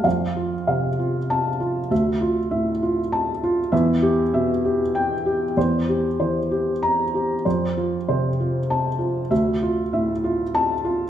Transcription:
<<
  \new Staff \with { instrumentName = "Felt piano" } { \time 6/8 \key f \major \tempo 4. = 65 f''8 f'8 f''8 f'4 f'8 | e''8 f'8 e''8 f'4 f'8 | e''8 g'8 e''8 g'4 g'8 | c''8 g'8 c''8 g'4 g'8 |
c''8 f'8 c''8 f'4 f'8 | e''8 f'8 e''8 f'4 f'8 | }
  \new Staff \with { instrumentName = "Felt piano" } { \clef bass \time 6/8 \key f \major f,4 c4 a''4 | d,4 a,4 a''4 | e,4 b,4 g''4 | e,4 e4 bes''4 |
f,4 c4 a''4 | d,4 a,4 a''4 | }
>>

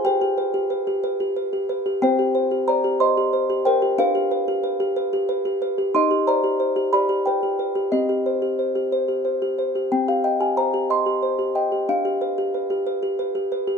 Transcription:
\new Staff \with { instrumentName = "Music box" } { \time 6/8 \key c \minor \tempo 4. = 61 << { <b' g''>4. r4. | <c'' g''>4 <d'' bes''>8 <ees'' c'''>4 <bes' g''>8 | <b' f''>2. | <ees'' c'''>8 <d'' bes''>4 <d'' b''>8 <b' g''>4 |
<g' ees''>4. r4. | g''16 f''16 g''16 aes''16 bes''8 c'''4 g''8 | f''2. | } \\ { g'16 g'16 b'16 g'16 b'16 g'16 b'16 g'16 b'16 g'16 b'16 g'16 | c'16 g'16 c''16 g'16 c''16 g'16 c''16 g'16 c''16 g'16 c''16 g'16 | d'16 g'16 b'16 g'16 b'16 g'16 b'16 g'16 b'16 g'16 b'16 g'16 | ees'16 g'16 c''16 g'16 c''16 g'16 g'16 g'8 g'16 b'16 g'16 |
c'16 g'16 c''16 g'16 c''16 g'16 c''16 g'16 c''16 g'16 c''16 g'16 | c'16 g'16 ees''16 g'16 c''16 g'16 ees''16 g'16 c''16 g'16 ees''16 g'16 | d'16 g'16 b'16 g'16 b'16 g'16 b'16 g'16 b'16 g'16 b'16 g'16 | } >> }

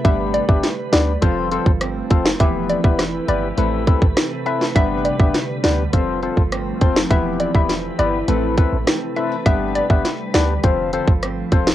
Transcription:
<<
  \new Staff \with { instrumentName = "Synth pluck" } { \time 4/4 \key a \minor \tempo 4 = 102 e''16 r16 d''16 e''16 r8 d''16 r2 r16 | e''16 r16 d''16 e''16 r8 d''16 r4. r16 e''16 r16 | e''16 r16 d''16 e''16 r8 d''16 r2 r16 | e''16 r16 d''16 e''16 r8 d''16 r4. r16 e''16 r16 |
e''16 r16 d''16 e''16 r8 d''16 r2 r16 | }
  \new Staff \with { instrumentName = "Synth stab" } { \time 4/4 \key a \minor <b d' g' b'>8. <b d' g' b'>16 r8 <b d' g' b'>16 r16 <c' f' a' c''>8 <c' f' a' c''>16 r8. <c' f' a' c''>16 r16 | <b e' g' b'>8. <b e' g' b'>16 r8 <b e' g' b'>16 r16 <c' e' a' b'>8 <c' e' a' b'>16 r8. <c' e' a' b'>16 r16 | <b d' g' b'>8. <b d' g' b'>16 r8 <b d' g' b'>16 r16 <c' f' a' c''>8 <c' f' a' c''>16 r8. <c' f' a' c''>16 r16 | <b e' g' b'>8. <b e' g' b'>16 r8 <b e' g' b'>16 r16 <c' e' a' b'>8 <c' e' a' b'>16 r8. <c' e' a' b'>16 r16 |
<b d' g' b'>8. <b d' g' b'>16 r8 <b d' g' b'>16 r16 <c' f' a' c''>8 <c' f' a' c''>16 r8. <c' f' a' c''>16 r16 | }
  \new Staff \with { instrumentName = "Nylon-string guitar" } { \time 4/4 \key a \minor g8 g'8 b'8 g'8 f8 a'8 c'8 f'8 | e8 e'8 b'8 e'8 a8 b'8 c'8 e'8 | g8 g'8 b'8 g'8 f8 a'8 c'8 f'8 | e8 e'8 b'8 e'8 a8 b'8 c'8 d'16 e'16 |
g8 g'8 b'8 g'8 f8 a'8 c'8 f'8 | }
  \new Staff \with { instrumentName = "Ambient pad" } { \time 4/4 \key a \minor << { b'2 c'2 | <e b'>2 b'2~ | b'2 c'2 | <e b'>2 b'2~ |
b'2 c'2 | } \\ { <d g>2 <f a>2 | <e' g'>2 <c a>2 | <d g>2 <f a>2 | <e' g'>2 <c a>2 |
<d g>2 <f a>2 | } >> }
  \new Staff \with { instrumentName = "808-style bass" } { \clef bass \time 4/4 \key a \minor g,,8. g,,16 r8 d,8 f,,8. g,,8. f,,8 | e,,8. e,,8. g,,8 a,,8. a,,16 r4 | g,,8. g,,16 r8 d,8 f,,8. g,,8. f,,8 | e,,8. e,,8. g,,8 a,,8. a,,16 r4 |
g,,8. g,,16 r8 d,8 f,,8. g,,8. f,,8 | }
  \new DrumStaff \with { instrumentName = "Drums" } \drummode { \time 4/4 <hh bd>8 hh16 bd16 <hh sn>8 <hh sn>8 <hh bd>8 hh16 bd16 <hh ss>8 <hh bd>16 sn16 | <hh bd>8 hh16 bd16 <hh ss sn>8 hh8 hh8 <hh bd>16 bd16 <hh ss sn>8 hh16 sn16 | <hh bd>8 hh16 bd16 <hh sn>8 <hh sn>8 <hh bd>8 hh16 bd16 <hh ss>8 <hh bd>16 sn16 | <hh bd>8 hh16 bd16 <hh sn>8 hh8 hh8 <hh bd>8 <hh ss sn>8 hh8 |
<hh bd>8 hh16 bd16 <hh sn>8 <hh sn>8 <hh bd>8 hh16 bd16 <hh ss>8 <hh bd>16 sn16 | }
>>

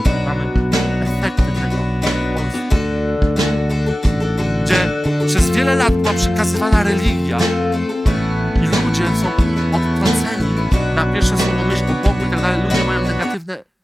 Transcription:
<<
  \new Staff \with { instrumentName = "Accordion" } { \time 4/4 \key b \dorian \tempo 4 = 90 r1 | r1 | r1 | <e' a' b' cis''>1 |
<d' fis' b' cis''>1 | }
  \new Staff \with { instrumentName = "Twelve-string acoustic guitar" } { \time 4/4 \key b \dorian <b, fis b d' fis' cis''>4 <b, fis b d' fis' cis''>8 <b d' fis' cis''>16 <b d' fis' cis''>16 <b d' fis' cis''>16 <b d' fis' cis''>16 <b d' fis' cis''>8 <b, fis b d' fis' cis''>8 <b d' fis' cis''>16 <b d' fis' cis''>16 | <d d' fis' a'>4 <d d' fis' a'>8 <d d' fis' a'>16 <d' fis' a'>16 <d d' fis' a'>16 <d' fis' a'>16 <d d' fis' a'>8 <d d' fis' a'>8 <d d' fis' a'>16 <d' fis' a'>16 | <f a c' f' a'>4 <f a c' f' a'>8 <a c' f' a'>16 <c' f' a'>16 <a c' f' a'>16 <c' f' a'>16 <a c' f' a'>8 <f a c' f' a'>8 <a c' f' a'>16 <c' f' a'>16 | <a, a b cis' e'>4 <a, a b cis' e'>8 <a b cis' e'>16 <b cis' e'>16 <a b cis' e'>16 <b cis' e'>16 <a b cis' e'>8 <a, a b cis' e'>8 <a b cis' e'>16 <b cis' e'>16 |
<b, fis b d' fis' cis''>4 <b, fis b d' fis' cis''>8 <b d' fis' cis''>16 <b d' fis' cis''>16 <b d' fis' cis''>16 <b d' fis' cis''>16 <b d' fis' cis''>8 <b, fis b d' fis' cis''>8 <b d' fis' cis''>16 <b d' fis' cis''>16 | }
  \new Staff \with { instrumentName = "Fingered electric bass" } { \clef bass \time 4/4 \key b \dorian b,,8. b,,4~ b,,16 b,,2 | d,8. d,4~ d,16 a,,4. d8 | f,8. f,4~ f,16 f,2 | a,,8. a,,4~ a,,16 e,4. a,,8 |
b,,8. b,,4~ b,,16 b,,2 | }
  \new DrumStaff \with { instrumentName = "Drums" } \drummode { \time 4/4 <hh bd>8. bd16 <hh sn>4 <hh bd>16 sn8. <hh sn>4 | <hh bd>8. bd16 <hh sn>4 <hh bd>4 <hh sn>4 | <hh bd>8. bd16 <hh sn>16 bd8. <hh bd>8 bd8 <hh sn>4 | <hh bd>8. bd16 <hh sn>4 <hh bd>16 sn8. <hh sn>4 |
<hh bd>8. bd16 <hh sn>4 <hh bd>4 <hh sn>4 | }
>>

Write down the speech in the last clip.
mamy efekty tego w Polsce. Gdzie przez wiele lat była przekazywana religia i ludzie są odtrąceni na pierwsze słowo myśl o Bogu i tak dalej. Ludzie mają negatywne